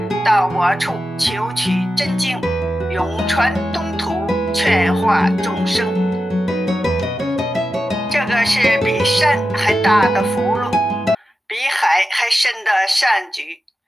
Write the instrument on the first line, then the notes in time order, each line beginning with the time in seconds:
nylon-string guitar
0.10 B2 G#4
0.50 E3
0.88 E3 E4
1.26 B2
1.65 F#3
2.04 F#3 D#4
2.43 E2 B4
2.62 E4
2.80 F#4
2.99 E4
3.18 G#3 D#5
3.37 E4
3.55 G#3 C#5
3.73 E4
3.93 G#4
4.09 E4
4.29 G#3 B4
4.47 E4
4.66 F#2 A4
4.85 F#3
5.02 G#3
5.20 F#3
5.38 D#4 G#4
5.57 F#3
5.75 B3 A4
5.95 F#3
6.12 B3
6.30 F#3
6.48 D#4 B4
6.67 F#3 C#5
6.84 E2 B4
7.02 B2 D#5
7.19 C#3 C#5
7.38 B2 D#5
7.55 E4 E5
7.73 B2 C#5
7.90 G#3 D#5
8.09 B2
8.27 G#3
8.46 B2
8.64 E4 C#5
8.81 B2 A4
9.00 G#2 B4
9.17 G#3
9.33 A3
9.50 G#3
9.68 E4 A4
9.85 G#3
10.02 B3 B4
10.20 G#3
10.37 B3
10.55 G#3
10.73 E4 G#5
10.90 G#3
11.07 A2 E5